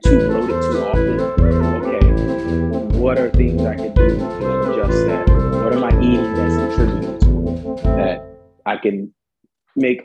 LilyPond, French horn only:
\new Staff \with { instrumentName = "French horn" } { \time 9/8 \key a \minor \tempo 4. = 92 r8 c'8 r8 c'8 r8 c'8 r8 c'8 c'8 | r8 c'8 r8 c'8 r8 c'8 r8 c'8 c'8 | r8 c'8 r8 c'8 r8 c'8 r8 c'8 c'8 | r8 c'8 r8 c'8 r8 c'8 r8 c'8 c'8 |
c'8 r1 | }